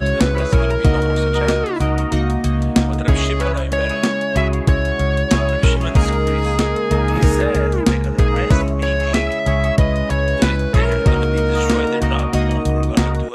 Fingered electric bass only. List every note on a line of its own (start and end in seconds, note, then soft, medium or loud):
0.00 0.12 C#2 medium
0.21 0.44 C#2 medium
0.53 0.76 B1 medium
0.85 1.62 C#2 loud
1.80 2.03 C#2 medium
2.12 2.35 C#2 loud
2.44 2.67 C#2 loud
2.76 2.99 C#2 loud
3.08 3.90 C#2 medium
4.36 4.59 C#2 medium
4.67 4.90 C#2 loud
4.99 5.22 C#2 medium
5.31 5.54 C#2 medium
5.63 5.86 B1 medium
5.95 6.73 C#2 loud
6.91 7.14 C#2 medium
7.23 7.46 C#2 medium
7.55 7.78 C#2 medium
7.87 8.10 C#2 medium
8.18 8.42 B1 medium
8.50 9.28 C#2 loud
9.46 9.69 C#2 medium
9.78 10.01 C#2 medium
10.10 10.33 C#2 medium
10.42 10.65 C#2 medium
10.74 10.97 B1 medium
11.06 11.83 C#2 loud
12.02 12.25 C#2 medium
12.34 12.57 C#2 loud
12.65 12.88 C#2 loud
12.97 13.20 C#2 loud